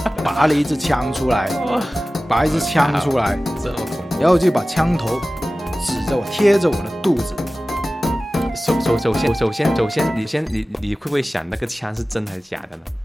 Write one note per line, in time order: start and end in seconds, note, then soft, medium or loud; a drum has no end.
0.00 0.14 C2 medium
0.00 0.15 G2 soft
0.00 0.16 A#4 medium
0.00 0.16 C5 medium
0.00 0.15 E5 medium
0.00 0.18 A#5 medium
0.17 0.60 C#2 medium
0.17 0.81 C#3 medium
0.17 0.49 F3 medium
0.17 0.49 G#3 medium
0.17 0.49 C4 medium
0.17 0.33 F4 medium
0.17 0.33 C5 soft
0.17 0.34 C#5 medium
0.17 0.34 F5 medium
0.17 pandeiro medium
0.35 0.48 C5 medium
0.35 0.48 C#5 medium
0.35 0.49 F5 medium
0.35 pandeiro soft
0.49 muted cavaquinho stroke soft
0.49 pandeiro medium
0.64 0.80 C#2 medium
0.64 1.10 F3 medium
0.64 1.10 G#3 medium
0.64 1.10 C4 medium
0.64 pandeiro medium
0.83 1.40 C#2 medium
0.83 1.46 G#2 medium
0.83 0.99 F4 soft
0.83 0.99 C5 soft
0.83 0.99 C#5 medium
0.83 0.99 F5 medium
0.83 pandeiro medium
1.01 1.16 G#4 medium
1.01 1.30 C5 medium
1.01 1.29 C#5 medium
1.01 1.28 F5 medium
1.01 pandeiro soft
1.15 1.43 F3 medium
1.15 1.44 G#3 medium
1.15 1.44 C4 medium
1.15 1.32 C5 medium
1.15 pandeiro medium
1.29 1.47 C5 medium
1.29 1.47 C#5 medium
1.29 1.51 D#5 medium
1.29 1.46 F5 medium
1.29 pandeiro medium
1.49 1.77 C#2 medium
1.49 2.12 C#3 medium
1.49 1.80 F3 medium
1.49 1.80 G#3 medium
1.49 1.81 C4 medium
1.49 1.64 F4 medium
1.49 1.64 C5 soft
1.49 1.65 C#5 medium
1.49 1.66 F5 medium
1.49 1.65 F5 medium
1.49 pandeiro medium
1.66 1.76 C5 medium
1.66 1.79 C5 soft
1.66 1.80 C#5 medium
1.66 1.80 F5 medium
1.66 pandeiro soft
1.80 muted cavaquinho stroke soft
1.80 pandeiro medium
1.95 2.41 F3 medium
1.95 2.41 G#3 medium
1.95 2.29 C5 medium
1.95 2.29 C#5 medium
1.95 2.28 F5 medium
1.95 pandeiro medium
2.15 2.56 G#1 medium
2.15 2.77 G#2 medium
2.15 pandeiro medium
2.32 2.45 C5 medium
2.32 2.46 C#5 medium
2.32 2.46 F5 medium
2.32 pandeiro soft
2.45 2.74 F3 medium
2.45 2.75 G#3 medium
2.45 2.75 C4 medium
2.45 2.62 F4 soft
2.45 2.61 C5 medium
2.45 2.60 C#5 medium
2.45 2.59 F5 medium
2.45 pandeiro medium
2.60 2.76 C#2 medium
2.60 2.78 C5 medium
2.60 2.78 C#5 medium
2.60 2.77 F5 medium
2.60 pandeiro medium
2.79 3.22 D#2 loud
2.79 3.43 D#3 medium
2.79 3.11 A#3 medium
2.79 3.11 C#4 medium
2.79 2.95 D#4 medium
2.79 2.95 G4 medium
2.79 3.11 G4 medium
2.79 2.96 C#5 medium
2.79 2.96 D#5 medium
2.79 pandeiro medium
2.97 3.10 G4 medium
2.97 3.11 C#5 medium
2.97 3.11 D#5 medium
2.97 pandeiro soft
3.11 muted cavaquinho stroke soft
3.11 pandeiro medium
3.26 3.42 D#2 medium
3.26 3.72 A#3 medium
3.26 3.72 C#4 medium
3.26 3.72 G4 medium
3.26 pandeiro medium
3.45 4.01 D#2 medium
3.45 4.08 A#2 medium
3.45 3.61 D#4 soft
3.45 3.61 G4 medium
3.45 3.61 C#5 soft
3.45 3.61 D#5 soft
3.45 pandeiro medium
3.62 3.92 G4 medium
3.62 3.92 C#5 medium
3.62 3.91 D#5 medium
3.62 pandeiro soft
3.77 3.97 A#3 medium
3.77 3.97 C#4 medium
3.77 3.98 G4 medium
3.77 pandeiro medium
3.92 4.09 G4 medium
3.92 4.09 C#5 medium
3.92 4.08 D#5 medium
3.92 pandeiro medium
4.11 4.39 D#2 medium
4.11 4.73 D#3 medium
4.11 4.30 A#3 medium
4.11 4.31 C#4 medium
4.11 4.26 D#4 soft
4.11 4.26 G4 medium
4.11 4.31 G4 medium
4.11 4.27 C#5 medium
4.11 4.27 D#5 medium
4.11 pandeiro medium
4.28 4.42 G4 medium
4.28 4.44 C#5 medium
4.28 4.42 C#5 medium
4.28 4.42 D#5 medium
4.28 pandeiro soft
4.42 4.71 A#3 medium
4.42 4.71 C#4 medium
4.42 4.71 G4 medium
4.42 4.59 D#5 medium
4.42 muted cavaquinho stroke soft
4.42 pandeiro medium
4.57 4.91 G4 medium
4.57 4.91 C#5 medium
4.57 4.90 D#5 medium
4.57 4.79 F#5 medium
4.57 pandeiro medium
4.76 5.18 A#1 medium
4.76 5.39 A#2 medium
4.76 5.19 A#3 medium
4.76 5.19 C#4 medium
4.76 5.19 G4 medium
4.76 4.97 G5 medium
4.76 pandeiro medium
4.94 5.07 G4 medium
4.94 5.08 C#5 medium
4.94 5.08 D#5 medium
4.94 5.10 A#5 medium
4.94 pandeiro soft
5.08 5.23 D#4 soft
5.08 5.23 G4 medium
5.08 5.22 C#5 medium
5.08 5.21 D#5 medium
5.08 5.25 C#6 loud
5.08 pandeiro medium
5.22 5.38 D#2 loud
5.22 5.40 G4 medium
5.22 5.40 C#5 medium
5.22 5.39 D#5 medium
5.22 5.44 C6 medium
5.22 pandeiro medium
5.42 6.04 F2 medium
5.42 5.84 F2 loud
5.42 5.73 D#3 medium
5.42 5.73 G#3 medium
5.42 5.73 C4 medium
5.42 5.57 F4 medium
5.42 5.57 G#4 medium
5.42 5.57 C5 medium
5.42 5.58 D#5 medium
5.42 5.62 A#5 medium
5.42 pandeiro medium
5.59 5.72 G#4 medium
5.59 5.72 C5 medium
5.59 5.72 D#5 medium
5.59 5.75 G#5 medium
5.59 pandeiro soft
5.72 5.90 A#5 loud
5.72 muted cavaquinho stroke soft
5.72 pandeiro medium
5.88 6.03 F2 medium
5.88 6.33 D#3 medium
5.88 6.34 G#3 medium
5.88 6.34 C4 medium
5.88 6.09 A5 medium
5.88 pandeiro medium
6.07 6.63 F2 medium
6.07 6.69 C3 medium
6.07 6.22 F4 soft
6.07 6.22 G#4 medium
6.07 6.23 C5 medium
6.07 6.23 D#5 medium
6.07 7.05 G#5 medium
6.07 pandeiro medium
6.24 6.54 G#4 medium
6.24 6.53 C5 medium
6.24 6.52 D#5 medium
6.24 pandeiro soft
6.39 6.99 D#3 medium
6.39 7.00 G#3 medium
6.39 7.00 C4 medium
6.39 pandeiro medium
6.53 6.70 G#4 medium
6.53 6.70 C5 medium
6.53 6.70 D#5 medium
6.53 pandeiro medium
6.72 7.35 F2 medium
6.72 7.00 F2 loud
6.72 6.87 F4 soft
6.72 6.88 G#4 medium
6.72 6.88 C5 soft
6.72 6.88 D#5 medium
6.72 pandeiro medium
6.89 7.03 G#4 medium
6.89 7.03 C5 medium
6.89 7.03 D#5 medium
6.89 pandeiro soft
7.04 7.24 D#3 medium
7.04 7.24 G#3 medium
7.04 7.24 C4 medium
7.04 muted cavaquinho stroke soft
7.04 pandeiro medium
7.18 7.52 G#4 medium
7.18 7.52 C5 medium
7.18 7.51 D#5 medium
7.18 pandeiro medium
7.38 7.79 C2 medium
7.38 8.00 C3 medium
7.38 7.98 D#3 medium
7.38 7.98 G#3 medium
7.38 7.99 C4 medium
7.38 pandeiro medium
7.54 7.68 G#4 medium
7.54 7.69 C5 medium
7.54 7.69 D#5 medium
7.54 pandeiro soft
7.68 7.84 F4 medium
7.68 7.85 G#4 medium
7.68 7.84 C5 medium
7.68 7.82 D#5 medium
7.68 7.86 C6 medium
7.68 pandeiro medium
7.84 7.99 C#2 medium
7.84 8.01 G#4 medium
7.84 8.01 C5 medium
7.84 8.00 D#5 medium
7.84 8.05 A5 medium
7.84 pandeiro medium
8.03 8.15 C2 loud
8.03 8.14 G3 medium
8.03 8.14 A#3 medium
8.03 8.14 C4 medium
8.03 8.13 A#4 loud
8.03 8.14 C5 medium
8.03 8.14 E5 medium
8.03 8.22 A#5 medium
8.03 pandeiro loud
8.20 8.35 G#5 medium
8.34 8.47 C2 loud
8.34 8.45 G3 loud
8.34 8.45 A#3 loud
8.34 8.45 C4 medium
8.34 8.46 A#4 medium
8.34 8.46 C5 medium
8.34 8.46 E5 medium
8.34 8.51 G5 medium
8.34 pandeiro loud
8.49 8.70 F5 medium
8.68 8.81 C2 loud
8.68 8.79 G3 loud
8.68 8.79 A#3 loud
8.68 8.79 C4 loud
8.68 8.79 A#4 medium
8.68 8.79 C5 medium
8.68 8.87 E5 medium
8.68 8.79 E5 medium
8.68 pandeiro loud
8.85 8.97 C2 loud
8.85 8.96 G3 loud
8.85 8.96 A#3 loud
8.85 8.96 C4 loud
8.85 8.96 A#4 loud
8.85 8.96 C5 loud
8.85 8.96 E5 loud
8.85 9.00 F5 medium
8.85 pandeiro loud
8.99 9.15 G5 medium
9.14 9.28 C2 loud
9.14 9.26 G3 loud
9.14 9.26 A#3 loud
9.14 9.26 C4 loud
9.14 9.26 A#4 loud
9.14 9.26 C5 loud
9.14 9.26 E5 medium
9.14 9.34 G#5 loud
9.14 pandeiro medium
9.33 9.81 G5 medium
9.64 9.78 C2 loud
9.64 9.76 G3 loud
9.64 9.76 A#3 loud
9.64 9.76 C4 loud
9.64 9.76 A#4 medium
9.64 9.76 C5 medium
9.64 9.76 E5 loud
9.64 pandeiro loud
9.79 9.97 F5 medium
9.98 10.11 C2 medium
9.98 10.09 G3 medium
9.98 10.09 A#3 loud
9.98 10.09 C4 loud
9.98 10.09 A#4 loud
9.98 10.09 C5 loud
9.98 10.18 E5 medium
9.98 10.09 E5 loud
9.98 pandeiro loud